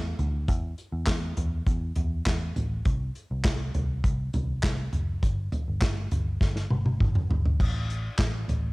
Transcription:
Already playing: picked electric bass E2
0.19 picked electric bass D2, closed hi-hat, floor tom
0.48 picked electric bass E2, kick, closed hi-hat
0.78 closed hi-hat
0.92 picked electric bass E2
1.07 picked electric bass E2, kick, snare, clap, closed hi-hat
1.37 picked electric bass E2, closed hi-hat, floor tom
1.66 picked electric bass E2, kick, closed hi-hat
1.95 picked electric bass E2, closed hi-hat, floor tom
2.26 picked electric bass E2, kick, snare, clap, closed hi-hat
2.56 picked electric bass A1, closed hi-hat, floor tom
2.85 picked electric bass C2, kick, closed hi-hat
3.15 closed hi-hat
3.31 picked electric bass C2
3.45 kick, snare, clap, closed hi-hat
3.74 picked electric bass C2, closed hi-hat, floor tom
4.04 picked electric bass C2, kick, closed hi-hat
4.33 picked electric bass C2, closed hi-hat, floor tom
4.63 picked electric bass C2, kick, snare, clap, closed hi-hat
4.93 picked electric bass F#1, closed hi-hat, floor tom
5.23 picked electric bass G1, kick, closed hi-hat
5.52 closed hi-hat, floor tom
5.68 picked electric bass G1
5.82 picked electric bass G1, kick, snare, clap, closed hi-hat
6.11 picked electric bass G1, closed hi-hat, floor tom
6.41 picked electric bass G1, kick, snare
6.56 snare
6.70 picked electric bass G1, high tom
6.86 high tom
7.00 picked electric bass G1, kick, mid tom
7.15 mid tom
7.30 picked electric bass G1, floor tom
7.45 floor tom
7.60 picked electric bass A1, kick, crash
7.90 closed hi-hat
8.19 picked electric bass A1, kick, snare, clap, closed hi-hat
8.48 picked electric bass A1, closed hi-hat, floor tom

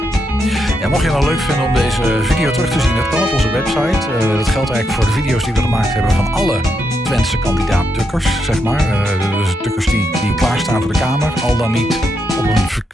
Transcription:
0.03 upright bass F#1, clean electric guitar G#4
0.12 clean electric guitar A4, muted clean electric guitar stroke, kick, cross-stick, high conga, low agogo, shekere
0.29 upright bass C#2, clean electric guitar G#4
0.40 clean electric guitar A3 A4, closed hi-hat, shekere
0.55 clean electric guitar G#4, cross-stick, high conga, low agogo
0.67 horn section A3 F#4, tenor saxophone A3, clean electric guitar C#4 B4, kick, shekere
0.82 upright bass E1, horn section A3 F#4, tenor saxophone A3, clean electric guitar A4
0.95 clean electric guitar D#4, closed hi-hat, low conga, shekere
1.09 cross-stick, low agogo
1.22 upright bass E1, clean electric guitar B3 G#4, horn section B3 G#4, tenor saxophone B3, kick, shekere
1.37 horn section B3 G#4, tenor saxophone B3, high conga
1.49 clean electric guitar D#4 F#4, cross-stick, closed hi-hat, high conga, low agogo, shekere
1.65 upright bass E1
1.76 clean electric guitar B3 G#4, horn section D#4 B4, tenor saxophone D#4, kick, cross-stick, high conga, low agogo, shekere
1.91 horn section B3 G#4
1.95 tenor saxophone B3
2.02 clean electric guitar E4 B4, closed hi-hat, low conga, shekere
2.19 upright bass E1
2.30 clean electric guitar D#4 C#5, horn section D#4 B4, kick, cross-stick, high conga, low agogo, shekere
2.35 tenor saxophone D#4
2.45 upright bass B1, clean electric guitar B4, low conga
2.57 clean electric guitar B3, closed hi-hat, shekere
2.71 tenor saxophone E4, horn section E4, clean electric guitar G#4, cross-stick, high conga, low agogo
2.77 horn section C#5
2.84 clean electric guitar D#4 B4, kick, shekere
3.00 upright bass D#2
3.11 clean electric guitar E4 G#4, tenor saxophone G#4, closed hi-hat, low conga, shekere
3.15 horn section G#4 D#5
3.25 cross-stick, low agogo
3.38 upright bass A1, clean electric guitar C#4 A4, kick, shekere
3.54 horn section E4 C#5, tenor saxophone E4, high conga
3.65 clean electric guitar E4 G#4, horn section E4 C#5, tenor saxophone E4, cross-stick, closed hi-hat, high conga, low agogo, shekere
3.79 upright bass A1
3.93 clean electric guitar C#4 B4, kick, cross-stick, high conga, low agogo, shekere
4.09 clean electric guitar A4
4.20 clean electric guitar E4 G#4, closed hi-hat, low conga, shekere
4.35 upright bass A1, clean electric guitar G#4
4.47 clean electric guitar C#4 A4, kick, cross-stick, high conga, low agogo, shekere
4.62 upright bass E2, clean electric guitar G#4, low conga
4.74 clean electric guitar A3 A4, closed hi-hat, shekere
4.88 clean electric guitar G#4, cross-stick, high conga, low agogo
5.01 clean electric guitar C#4 B4, kick, shekere
5.16 upright bass F#1, clean electric guitar A4
5.28 clean electric guitar D#4, closed hi-hat, low conga, shekere
5.44 cross-stick, low agogo
5.56 upright bass E1, clean electric guitar B3 G#4, kick, shekere
5.71 high conga
5.83 clean electric guitar D#4 F#4, cross-stick, closed hi-hat, low agogo, shekere
5.99 upright bass E1
6.10 clean electric guitar B3 E4, kick, cross-stick, high conga, low agogo, shekere
6.37 clean electric guitar E4 B4, closed hi-hat, low conga, shekere
6.52 upright bass E1
6.64 clean electric guitar D#4 C#5, kick, cross-stick, high conga, low agogo, shekere
6.79 upright bass B1, clean electric guitar B4, low conga
6.91 clean electric guitar B3, closed hi-hat, shekere
7.06 clean electric guitar G#4, cross-stick, high conga, low agogo
7.18 clean electric guitar D#4 B4, kick, shekere
7.32 upright bass E1
7.44 clean electric guitar E4 G#4, closed hi-hat, low conga, shekere
7.60 cross-stick, low agogo
7.71 upright bass F#1, clean electric guitar C#4 A4, kick, shekere
7.99 cross-stick, closed hi-hat, high conga, low agogo, shekere
8.13 upright bass F#1
8.25 clean electric guitar C#4 B4, kick, cross-stick, high conga, low agogo, shekere
8.40 clean electric guitar A4
8.51 clean electric guitar E4, muted clean electric guitar stroke, closed hi-hat, low conga, shekere
8.66 upright bass F#1, clean electric guitar G#4
8.79 upright bass B1, clean electric guitar D#4 A4, kick, cross-stick, high conga, low agogo, shekere
8.93 upright bass F#2, clean electric guitar G#4, low conga
9.05 clean electric guitar A4, muted clean electric guitar stroke, closed hi-hat, shekere
9.20 clean electric guitar G#4, cross-stick, high conga, low agogo
9.33 clean electric guitar D#4 B4
9.47 clean electric guitar A4
9.60 clean electric guitar E4
9.87 upright bass E2, clean electric guitar B3 C#5, kick, snare, shekere
10.02 shekere
10.13 clean electric guitar D#4 B4, snare, low agogo, shekere
10.29 upright bass E2, low conga
10.40 clean electric guitar B3 G#4, kick, snare, low agogo, shekere
10.55 clean electric guitar B4, high conga, shekere
10.68 clean electric guitar E4, low conga, shekere
10.82 muted clean electric guitar stroke, high conga, shekere
10.94 clean electric guitar D#4 B4, kick, snare, high conga, low agogo, shekere
11.09 shekere
11.21 upright bass E2, clean electric guitar B3 G#4, shekere
11.35 clean electric guitar B4, snare, low agogo, shekere
11.49 clean electric guitar D#4, kick, shekere
11.63 clean electric guitar G#4
11.75 clean electric guitar E4 B4, snare, low conga, shekere
11.90 snare, low agogo
12.02 upright bass A1, clean electric guitar C#4 A4, kick, snare, shekere
12.17 clean electric guitar G#4, shekere
12.29 clean electric guitar E4, snare, low agogo, shekere
12.44 upright bass A1, clean electric guitar F#4, low conga
12.56 clean electric guitar C#4 G#4, kick, snare, low agogo, shekere

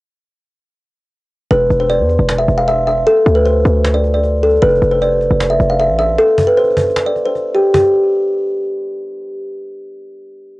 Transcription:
1.51 808-style bass E1, kalimba B4, cajon slap
1.70 808-style bass E1, cajon slap
1.80 kalimba C5
1.90 kalimba D5, cajon slap
1.99 808-style bass E2
2.09 cajon slap
2.19 808-style bass E1
2.29 cajon slap
2.38 kalimba E5
2.48 808-style bass E1, cajon slap
2.58 kalimba F5
2.68 kalimba E5, cajon slap
2.87 kalimba E5, cajon slap
3.07 kalimba A4, cajon slap
3.26 808-style bass D2, cajon slap
3.35 kalimba B4
3.46 kalimba C5, cajon slap
3.65 808-style bass D2, cajon slap
3.85 cajon slap
3.94 kalimba D5
4.04 cajon slap
4.14 kalimba D5
4.24 cajon slap
4.43 kalimba A4, cajon slap
4.50 cajon slap
4.56 cajon slap
4.62 808-style bass F1, kalimba B4, cajon slap
4.69 cajon slap
4.75 cajon slap
4.82 808-style bass F1, cajon slap
4.91 kalimba C5
5.01 kalimba D5, cajon slap
5.21 cajon slap
5.31 808-style bass F1
5.40 cajon slap
5.50 kalimba E5
5.60 808-style bass F1, cajon slap
5.70 kalimba F5
5.79 kalimba E5, cajon slap
5.89 808-style bass A1
5.99 kalimba E5, cajon slap
6.18 kalimba A4, cajon slap
6.38 cajon bass
6.47 kalimba B4
6.57 kalimba C5, cajon slap
6.64 cajon slap
6.70 cajon slap
6.77 cajon bass
6.83 cajon slap
6.87 cajon slap
6.90 cajon slap
6.96 cajon slap
7.06 kalimba D5
7.16 cajon slap
7.25 kalimba C5
7.35 cajon slap
7.55 kalimba G4
7.74 kalimba G4, cajon bass

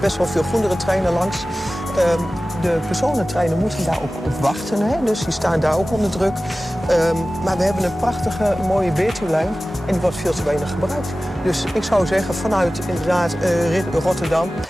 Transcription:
Already playing: analog synth pad E3 F#4
0.05 fretless electric bass F#1, fm electric piano F#3 E4 A4, analog synth pad A3 C#4, flute G#5, kick, shaker
0.09 fm electric piano F#5
0.24 shaker
0.57 shaker
0.71 shaker
0.89 shaker
1.02 fretless electric bass B1, flute A5, kick
1.22 shaker
1.35 fretless electric bass E1, kick, clap, shaker
1.54 shaker
1.66 fretless electric bass F#1, fm electric piano F#3 E4 A4 F#5, flute C#6, kick
1.86 shaker
2.00 flute B5, shaker
2.19 shaker
2.32 fretless electric bass G#1, flute A5
2.50 shaker
2.63 analog synth pad D#3 G#3 B3, fm electric piano G#3 D#4 B4 F#5, flute F#5, kick, shaker
2.83 shaker
3.15 shaker
3.29 flute D#5, shaker
3.47 shaker
3.60 fretless electric bass C#2
3.79 shaker
3.93 kick, clap, shaker
4.13 shaker
4.23 fretless electric bass D#2, fm electric piano G#3 D#4 B4 F#5, kick
4.44 shaker
4.58 shaker
4.76 shaker
4.90 kick
5.08 shaker
5.21 fretless electric bass E1, fm electric piano D#3 E3 G#4, analog synth pad F#3 B3 F#4, flute E5, kick, shaker
5.25 fm electric piano F#5
5.40 shaker
5.73 shaker
5.87 shaker
6.05 shaker
6.19 fretless electric bass G#1, flute F#5, kick
6.37 shaker
6.51 fretless electric bass B1, kick, clap, shaker
6.70 shaker
6.82 fretless electric bass E1, fm electric piano E3 G#3 D#4 F#5, flute A5, kick
7.02 shaker
7.16 shaker
7.35 shaker
7.48 fretless electric bass E1, flute G#5
7.67 shaker
7.79 fm electric piano E3 D#4 G#4 F#5, flute F#5, kick, shaker
7.99 shaker
8.31 shaker
8.46 shaker
8.63 shaker
8.77 fretless electric bass G#1, kick
8.96 shaker
9.10 kick, clap, shaker
9.28 shaker
9.40 fm electric piano E3 D#4 G#4 F#5, kick
9.61 shaker
9.74 fretless electric bass B1, shaker
9.93 shaker
10.06 fretless electric bass G#1, kick
10.25 fretless electric bass B1, shaker
10.36 fretless electric bass F#1, analog synth pad E3 A3 C#4, fm electric piano F#3 E4 A4 F#5, harp F#4, synth texture G#4 G#5, kick, shaker
10.58 shaker
10.71 harp E4
10.90 harp C#4, shaker
11.04 shaker
11.22 harp F#4, shaker
11.35 fretless electric bass B1, harp F#4, kick
11.54 shaker
11.68 fretless electric bass E1, harp E4, kick, clap, shaker
11.86 harp C#4, shaker
11.98 fretless electric bass F#1, fm electric piano F#3 E4 A4 F#5, kick
12.18 harp F#4, shaker
12.32 harp F#4, shaker
12.51 shaker
12.64 fretless electric bass G#1, harp E4
12.82 harp C#4, shaker
12.94 analog synth pad D#3 G#3 B3, fm electric piano G#3 D#4 B4 F#5, kick, shaker
13.15 harp G#4, shaker
13.29 harp G#4
13.47 shaker
13.61 harp F#4, shaker
13.79 harp D#4, shaker
13.93 fretless electric bass C#2
14.11 harp G#4, shaker
14.25 harp G#4, kick, clap, shaker
14.44 shaker
14.56 fretless electric bass D#2, fm electric piano G#3 D#4 B4 F#5, harp F#4, kick

